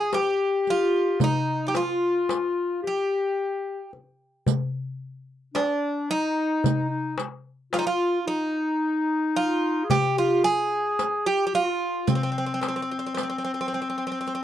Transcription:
0.00 0.14 G#4 medium
0.12 1.21 G4 medium
0.12 0.69 G4 medium
0.12 riq soft
0.12 darbuka tek medium
0.67 1.23 F4 medium
0.67 riq soft
0.67 darbuka ka soft
1.20 1.76 D#4 medium
1.20 1.68 D#4 medium
1.20 riq medium
1.20 darbuka dum medium
1.68 1.75 G4 medium
1.74 2.82 F4 medium
1.74 2.87 F4 medium
1.74 riq soft
1.74 darbuka tek medium
2.29 riq soft
2.29 darbuka tek medium
2.83 3.88 G4 medium
2.83 darbuka ka soft
2.87 3.90 G4 medium
3.93 darbuka ka soft
4.47 riq medium
4.47 darbuka dum medium
5.54 6.12 D4 medium
5.54 6.11 D4 medium
5.54 riq soft
5.54 darbuka tek medium
6.10 6.89 D#4 medium
6.10 7.15 D#4 loud
6.10 riq soft
6.10 darbuka ka soft
6.64 riq medium
6.64 darbuka dum medium
6.89 7.16 D#4 medium
7.18 riq soft
7.18 darbuka tek medium
7.73 7.86 F4 medium
7.73 7.78 F4 medium
7.73 riq soft
7.73 darbuka tek medium
7.79 7.86 D#4 medium
7.87 8.27 F4 medium
7.87 8.18 F4 medium
8.21 8.27 F4 medium
8.26 9.86 D#4 medium
8.26 9.36 D#4 medium
8.26 darbuka ka soft
9.36 9.87 F4 loud
9.36 darbuka ka soft
9.84 9.92 G#4 medium
9.90 10.45 G4 medium
9.90 10.18 G4 loud
9.90 riq medium
9.90 darbuka dum medium
10.18 10.44 F4 medium
10.44 11.28 G#4 medium
10.44 11.26 G#4 loud
10.99 riq soft
10.99 darbuka tek medium
11.26 11.45 G4 medium
11.26 11.55 G4 medium
11.47 11.54 G4 medium
11.53 12.10 F4 medium
11.53 12.10 F4 loud
11.53 riq soft
11.53 darbuka ka soft
12.07 12.14 C4 medium
12.07 14.44 C4 medium
12.07 riq medium
12.07 darbuka dum medium
12.15 12.22 C4 medium
12.23 12.30 C4 medium
12.32 12.37 C4 medium
12.38 12.45 C4 medium
12.46 12.53 C4 medium
12.54 12.60 C4 medium
12.61 12.67 C4 medium
12.61 riq soft
12.61 darbuka tek medium
12.68 12.75 C4 medium
12.76 12.81 C4 medium
12.82 12.90 C4 medium
12.91 12.98 C4 medium
12.99 13.05 C4 medium
13.06 13.13 C4 medium
13.14 13.21 C4 medium
13.14 riq medium
13.14 darbuka tek medium
13.23 13.28 C4 soft
13.30 13.36 C4 medium
13.38 13.43 C4 soft
13.45 13.51 C4 medium
13.54 13.59 C4 soft
13.61 13.66 C4 medium
13.68 13.73 C4 medium
13.73 13.81 C4 medium
13.73 riq soft
13.73 darbuka ka soft
13.82 13.88 C4 soft
13.90 13.96 C4 soft
13.98 14.04 C4 soft
14.07 14.10 C4 medium
14.12 14.18 C4 soft
14.21 14.26 C4 medium
14.27 14.34 C4 soft
14.27 riq soft
14.35 14.41 C4 medium

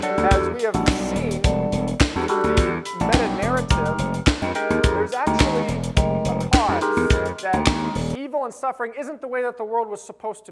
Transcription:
0.02 0.10 F#3 medium
0.02 0.46 D4 medium
0.02 0.47 F#4 medium
0.02 0.47 A4 loud
0.02 closed hi-hat medium
0.09 0.50 G3 loud
0.18 0.27 D2 medium
0.18 closed hi-hat soft
0.31 0.51 E2 loud
0.31 kick loud
0.31 closed hi-hat loud
0.59 closed hi-hat medium
0.74 0.84 A1 medium
0.74 1.16 G3 medium
0.74 1.16 D4 medium
0.74 1.17 F#4 medium
0.74 1.17 A4 medium
0.74 closed hi-hat soft
0.87 1.17 B1 medium
0.87 kick loud
0.87 snare loud
0.87 clap medium
1.16 1.36 D#1 medium
1.16 closed hi-hat medium
1.31 closed hi-hat medium
1.44 1.64 E1 loud
1.44 1.88 G3 medium
1.44 1.88 D4 medium
1.44 1.88 F#4 medium
1.44 1.88 A4 medium
1.44 kick loud
1.44 closed hi-hat medium
1.72 1.93 E1 medium
1.72 closed hi-hat medium
1.88 closed hi-hat soft
2.00 kick loud
2.00 snare loud
2.00 clap medium
2.16 2.25 E2 medium
2.16 2.24 G3 medium
2.16 2.24 D4 medium
2.16 2.24 F#4 medium
2.16 2.24 A4 medium
2.28 2.73 G3 loud
2.28 2.73 D4 medium
2.28 2.73 F#4 medium
2.28 2.73 A4 loud
2.28 closed hi-hat medium
2.44 2.58 D2 medium
2.44 closed hi-hat soft
2.57 2.78 E2 loud
2.57 kick loud
2.57 closed hi-hat medium
2.85 3.00 B5 medium
2.85 closed hi-hat medium
3.00 3.10 A1 medium
3.00 3.43 G3 medium
3.00 3.43 D4 medium
3.00 3.43 F#4 medium
3.00 3.43 A4 medium
3.00 3.13 A5 medium
3.00 closed hi-hat soft
3.13 3.34 B1 loud
3.13 3.40 G5 medium
3.13 kick loud
3.13 snare loud
3.13 clap medium
3.42 3.62 E1 medium
3.42 3.69 D5 medium
3.42 closed hi-hat medium
3.57 closed hi-hat medium
3.70 3.91 F1 loud
3.70 4.14 G#3 medium
3.70 4.14 D#4 medium
3.70 4.14 G4 medium
3.70 4.15 A#4 loud
3.70 kick loud
3.70 closed hi-hat medium
3.86 closed hi-hat soft
3.99 4.19 F1 medium
3.99 closed hi-hat medium
4.14 closed hi-hat soft
4.27 muted slap bass stroke soft
4.27 kick loud
4.27 snare loud
4.27 clap medium
4.42 4.52 F2 medium
4.42 4.50 G#3 medium
4.42 4.50 D#4 medium
4.42 4.50 G4 medium
4.42 4.51 A#4 medium
4.42 closed hi-hat soft
4.55 4.99 G#3 medium
4.55 4.99 D#4 loud
4.55 4.99 G4 medium
4.55 4.99 A#4 loud
4.55 closed hi-hat medium
4.70 4.80 D#2 medium
4.70 closed hi-hat soft
4.84 5.04 F2 loud
4.84 kick loud
4.84 closed hi-hat medium
5.12 closed hi-hat medium
5.26 5.37 D2 medium
5.26 5.69 G#3 medium
5.26 5.69 D#4 medium
5.26 5.69 G4 medium
5.26 5.69 A#4 medium
5.26 closed hi-hat soft
5.40 5.61 D#2 medium
5.40 kick loud
5.40 snare loud
5.40 clap medium
5.55 closed hi-hat soft
5.68 5.89 E1 medium
5.68 closed hi-hat medium
5.84 closed hi-hat medium
5.97 6.17 F1 loud
5.97 6.41 G#3 medium
5.97 6.41 D#4 medium
5.97 6.41 G4 medium
5.97 6.41 A#4 loud
5.97 kick loud
5.97 closed hi-hat loud
6.25 6.45 F1 loud
6.25 closed hi-hat medium
6.40 closed hi-hat soft
6.53 muted slap bass stroke soft
6.53 kick loud
6.53 snare loud
6.53 clap medium
6.68 6.78 F2 medium
6.68 6.77 G#3 medium
6.68 6.77 D#4 medium
6.68 6.77 G4 medium
6.68 6.77 A#4 medium
6.81 7.26 G#3 loud
6.81 7.26 D#4 medium
6.81 7.26 G4 medium
6.81 7.26 A#4 loud
6.81 closed hi-hat medium
6.97 7.06 E2 loud
6.97 closed hi-hat soft
7.10 7.31 F2 loud
7.10 kick loud
7.10 closed hi-hat medium
7.25 closed hi-hat soft
7.38 closed hi-hat medium
7.53 7.63 D2 medium
7.53 7.96 G#3 medium
7.53 7.96 D#4 medium
7.53 7.96 G4 medium
7.53 7.96 A#4 medium
7.53 closed hi-hat soft
7.66 7.87 D#2 medium
7.66 kick loud
7.66 snare loud
7.66 clap medium
7.95 8.15 D#1 medium
7.95 open hi-hat medium
8.10 closed hi-hat medium

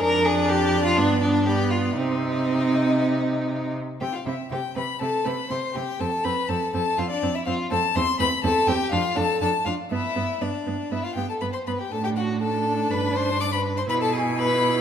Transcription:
0.01 0.99 F2 medium
0.01 1.00 D4 medium
0.01 0.27 A#4 loud
0.01 1.44 D5 medium
0.25 0.50 G#4 loud
0.48 0.85 G4 loud
0.85 0.98 F4 loud
0.97 1.96 G2 medium
0.97 1.47 B3 medium
0.97 1.20 D4 loud
1.21 1.47 D4 medium
1.46 1.99 B3 medium
1.46 1.72 G4 loud
1.46 1.99 D5 medium
1.70 1.96 F4 medium
1.97 3.76 C3 medium
1.97 3.81 C4 medium
1.97 3.72 D#4 medium
1.97 3.75 D#5 medium
4.00 4.09 C3 medium
4.00 4.09 C4 soft
4.00 4.06 G4 medium
4.00 4.17 G5 medium
4.12 4.18 F4 soft
4.12 4.27 F5 medium
4.26 4.34 C3 soft
4.26 4.35 C4 soft
4.26 4.34 E4 medium
4.26 4.51 E5 medium
4.51 4.59 C3 medium
4.51 4.60 C4 soft
4.51 4.60 G4 medium
4.51 4.75 G5 medium
4.75 4.84 C3 soft
4.75 4.83 C4 soft
4.75 4.84 B4 medium
4.75 5.00 B5 medium
5.00 5.10 C3 soft
5.00 5.08 C4 soft
5.00 5.26 A4 medium
5.00 5.28 A5 medium
5.24 5.34 C3 medium
5.24 5.33 C4 soft
5.24 5.48 B4 medium
5.24 5.52 B5 medium
5.49 5.59 C3 soft
5.49 5.58 C4 soft
5.49 5.74 C5 medium
5.49 5.77 C6 medium
5.75 5.84 C3 soft
5.75 5.83 C4 soft
5.75 6.01 G4 medium
5.75 6.02 G5 medium
5.99 6.08 F2 medium
5.99 6.08 C4 medium
5.99 6.26 A4 medium
5.99 6.25 A5 medium
6.24 6.33 F2 medium
6.24 6.32 C4 medium
6.24 6.51 B4 medium
6.24 6.50 B5 medium
6.49 6.58 F2 medium
6.49 6.57 C4 medium
6.49 6.73 A4 medium
6.49 6.73 A5 medium
6.73 6.82 F2 medium
6.73 6.82 C4 medium
6.73 6.97 A4 medium
6.73 7.00 A5 medium
6.97 7.06 F2 medium
6.97 7.06 C4 soft
6.97 7.02 F4 medium
6.97 7.09 F5 medium
7.10 7.34 D4 medium
7.10 7.36 D5 medium
7.23 7.31 F2 medium
7.23 7.31 C4 medium
7.35 7.46 E4 medium
7.35 7.45 E5 medium
7.46 7.55 F2 medium
7.46 7.55 C4 medium
7.46 7.70 F4 medium
7.46 7.54 F5 medium
7.71 7.80 F2 medium
7.71 7.79 C4 medium
7.71 7.79 A4 medium
7.71 7.97 A5 loud
7.95 8.04 E2 medium
7.95 8.04 C4 medium
7.95 8.03 C5 medium
7.95 8.19 C6 loud
8.19 8.28 E2 medium
8.19 8.28 C4 medium
8.19 8.27 B4 medium
8.19 8.43 B5 medium
8.44 8.52 E2 medium
8.44 8.52 C4 medium
8.44 8.70 A4 medium
8.44 8.69 A5 loud
8.67 8.76 E2 medium
8.67 8.76 C4 medium
8.67 8.93 G4 medium
8.67 8.91 G5 loud
8.92 9.00 F2 medium
8.92 9.00 D4 medium
8.92 9.18 F4 medium
8.92 9.18 F5 medium
9.15 9.25 F2 medium
9.15 9.23 D4 medium
9.15 9.41 A4 medium
9.15 9.40 A5 loud
9.41 9.49 F2 medium
9.41 9.49 D4 medium
9.41 9.49 A4 medium
9.41 9.65 A5 medium
9.65 9.73 F2 medium
9.65 9.75 D4 medium
9.65 9.73 F4 medium
9.65 9.73 F5 medium
9.91 9.99 G2 medium
9.91 10.00 B3 medium
9.91 10.43 E4 medium
9.91 10.43 E5 medium
10.15 10.24 G2 medium
10.15 10.23 B3 medium
10.41 10.49 G2 medium
10.41 10.49 B3 soft
10.41 10.91 D4 medium
10.41 10.93 D5 medium
10.66 10.74 G2 medium
10.66 10.74 B3 soft
10.91 10.99 G2 soft
10.91 11.00 B3 soft
10.91 11.05 E4 medium
10.91 11.03 E5 medium
11.03 11.17 F4 medium
11.03 11.14 F5 medium
11.15 11.24 G2 medium
11.15 11.25 B3 soft
11.15 11.28 G4 medium
11.15 11.28 G5 medium
11.29 11.42 A4 medium
11.29 11.34 A5 medium
11.41 11.50 G2 soft
11.41 11.49 B3 soft
11.41 11.52 B4 medium
11.41 11.46 B5 medium
11.53 11.66 C5 soft
11.53 11.58 C6 medium
11.67 11.75 G2 soft
11.67 11.76 B3 soft
11.67 11.79 B4 medium
11.67 11.72 B5 medium
11.79 11.85 G4 medium
11.79 11.93 G5 medium
11.92 12.87 A2 medium
11.92 13.85 D4 medium
11.92 11.97 A4 medium
11.92 12.04 A5 medium
12.04 12.09 G4 medium
12.04 12.09 G5 medium
12.16 12.40 F#4 medium
12.16 12.24 F#5 medium
12.41 12.92 A4 medium
12.41 12.93 A5 medium
12.91 13.87 G2 medium
12.91 13.17 B4 medium
12.91 13.17 B5 medium
13.16 13.40 C5 medium
13.16 13.42 C6 medium
13.40 13.45 D5 medium
13.40 13.52 D6 loud
13.52 13.79 B4 medium
13.52 13.60 B5 medium
13.77 13.88 C5 medium
13.77 13.82 C6 medium
13.88 14.80 B2 medium
13.88 14.80 E4 medium
13.88 14.01 B4 medium
13.88 13.94 B5 loud
14.01 14.13 A4 medium
14.01 14.15 A5 medium
14.13 14.21 G#4 medium
14.13 14.40 G#5 medium
14.37 14.80 B4 medium
14.37 14.80 B5 medium

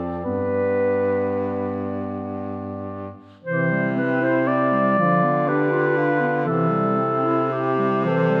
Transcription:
0.00 0.24 F2 soft
0.00 0.27 C4 soft
0.00 3.08 D5 soft
0.24 3.10 G2 soft
0.24 3.14 B3 soft
0.24 1.84 B4 medium
3.44 4.94 C3 medium
3.44 3.73 E3 soft
3.44 4.95 E4 medium
3.44 3.93 C5 medium
3.71 3.98 G3 soft
3.96 4.23 C4 soft
3.96 4.25 B4 medium
4.22 4.48 E4 soft
4.22 4.49 C5 medium
4.47 4.74 C4 soft
4.47 5.49 D5 medium
4.72 4.97 G3 soft
4.98 6.45 D3 soft
4.98 5.25 F3 soft
4.98 5.51 F4 soft
5.23 5.50 B3 soft
5.48 5.73 D4 soft
5.48 5.99 G4 medium
5.48 6.45 B4 medium
5.72 5.98 F4 soft
5.97 6.22 D4 soft
5.97 6.47 F4 medium
6.20 6.45 B3 soft
6.45 8.40 C3 medium
6.45 6.72 E3 soft
6.45 8.08 E4 medium
6.45 7.54 A4 medium
6.70 6.98 G3 soft
6.96 7.26 C4 soft
7.24 7.52 E4 soft
7.50 7.80 C4 soft
7.50 8.06 G4 medium
7.78 8.06 G3 soft
8.04 8.31 E3 soft
8.04 8.40 A4 medium
8.04 8.40 C5 medium
8.29 8.40 G3 soft

